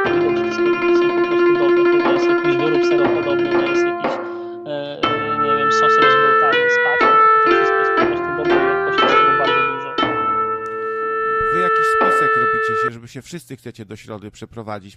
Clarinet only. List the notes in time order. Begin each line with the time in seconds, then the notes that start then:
0.05 F4
5.04 A4
6.52 B4
7.01 A4
8.02 F4
8.51 G4
9.01 A4
10.00 A4